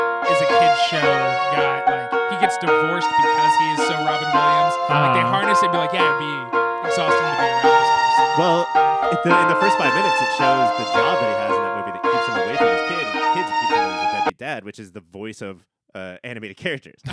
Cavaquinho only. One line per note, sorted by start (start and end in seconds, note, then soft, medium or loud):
0.00 0.22 F4 soft
0.00 0.22 A#4 medium
0.00 0.21 C#5 medium
0.00 0.21 F5 soft
0.22 0.48 A#4 soft
0.22 0.48 C#5 soft
0.22 0.48 F5 soft
0.49 1.02 F4 soft
0.49 1.02 A#4 medium
0.49 1.02 C#5 medium
0.49 1.02 F5 medium
1.02 1.56 F#4 medium
1.02 1.56 A#4 soft
1.02 1.57 C#5 medium
1.02 1.58 F#5 medium
1.56 1.88 F#4 medium
1.56 1.87 A#4 soft
1.56 1.86 C#5 soft
1.56 1.86 F#5 medium
1.87 2.11 A#4 soft
1.87 2.11 C#5 soft
1.87 2.12 F#5 soft
2.12 2.43 F#4 soft
2.12 2.43 A#4 medium
2.12 2.42 C#5 medium
2.12 2.41 F#5 medium
2.43 2.66 A#4 soft
2.43 2.67 C#5 soft
2.43 2.66 F#5 soft
2.67 3.22 D#4 medium
2.67 3.22 A#4 medium
2.67 3.23 D#5 medium
2.67 3.23 F#5 medium
3.23 3.76 D#4 soft
3.23 3.76 A#4 soft
3.23 3.77 D#5 soft
3.23 3.78 F#5 soft
3.77 4.07 D#4 medium
3.77 4.07 A#4 medium
3.77 4.07 D#5 medium
3.77 4.06 F#5 medium
4.07 4.33 A#4 soft
4.07 4.33 D#5 soft
4.07 4.33 F#5 soft
4.33 4.89 F4 medium
4.33 4.89 A4 medium
4.33 4.89 C5 medium
4.33 4.91 F5 medium
4.89 5.42 F4 soft
4.89 5.42 A4 soft
4.89 5.43 C5 soft
4.89 5.43 F5 medium
5.42 5.73 F4 medium
5.42 5.73 A4 medium
5.42 5.74 C5 soft
5.42 5.73 F5 medium
5.74 5.99 A4 soft
5.74 5.99 C5 soft
5.74 5.99 F5 soft
5.99 6.52 F4 medium
5.99 6.53 A#4 medium
5.99 6.53 C#5 medium
5.99 6.55 F5 medium
6.53 6.84 F4 soft
6.53 6.84 A#4 medium
6.53 6.83 C#5 medium
6.53 6.83 F5 medium
6.84 7.07 A#4 soft
6.84 7.07 C#5 soft
6.84 7.07 F5 soft
7.07 7.38 F4 medium
7.07 7.39 A#4 medium
7.07 7.38 C#5 medium
7.07 7.37 F5 medium
7.38 7.62 A#4 soft
7.38 7.63 C#5 soft
7.38 7.62 F5 soft
7.63 8.15 G4 medium
7.63 8.16 A#4 medium
7.63 8.18 D#5 medium
7.63 8.18 F5 medium
8.17 8.73 G4 soft
8.17 8.74 A#4 medium
8.17 8.75 D#5 medium
8.17 8.75 F5 medium
8.75 9.05 G4 medium
8.75 9.03 A#4 medium
8.75 9.02 D#5 medium
8.75 9.01 F5 medium
9.02 9.29 A#4 soft
9.02 9.29 D#5 soft
9.02 9.29 F5 soft
9.29 9.83 D#4 medium
9.29 9.83 A4 medium
9.29 9.84 C5 medium
9.29 9.84 F5 medium
9.84 10.38 D#4 soft
9.84 10.38 A4 soft
9.84 10.39 C5 medium
9.84 10.40 F5 soft
10.39 10.93 D#4 soft
10.39 10.94 A4 medium
10.39 10.95 C5 medium
10.39 10.94 F5 medium
10.94 11.47 F4 medium
10.94 11.49 A#4 medium
10.94 11.49 C#5 medium
10.94 11.49 F5 medium
11.49 12.02 F4 soft
11.49 12.03 A#4 soft
11.49 12.03 C#5 medium
11.49 12.04 F5 soft
12.03 12.35 F4 medium
12.03 12.34 A#4 soft
12.03 12.34 C#5 medium
12.03 12.33 F5 medium
12.34 12.59 A#4 soft
12.34 12.60 C#5 soft
12.34 12.60 F5 soft
12.60 13.12 D#4 medium
12.60 13.15 A#4 medium
12.60 13.14 D#5 medium
12.60 13.16 F#5 medium
13.14 13.68 D#4 medium
13.14 13.70 A#4 soft
13.14 13.69 D#5 soft
13.14 13.70 F#5 soft
13.69 14.24 D#4 soft
13.69 14.26 A#4 soft
13.69 14.25 D#5 medium
13.69 14.26 F#5 soft
14.26 14.29 D#4 medium
14.26 14.29 A#4 medium
14.26 14.29 D#5 medium
14.26 14.29 F#5 medium